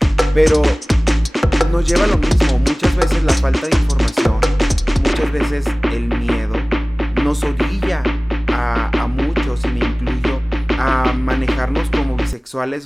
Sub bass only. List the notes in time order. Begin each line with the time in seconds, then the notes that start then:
0.02 G1
0.47 B1
0.90 A1
1.43 G1
1.78 E1
1.88 E1
2.31 A1
2.84 G1
3.29 B1
3.72 A1
4.25 G1
4.60 E1
4.70 E1
5.14 A1
10.78 A1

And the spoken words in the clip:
pero nos lleva a lo mismo, muchas veces la falta de información, muchas veces el miedo nos orilla a, muchos, y me incluyo, a manejarnos como bisexuales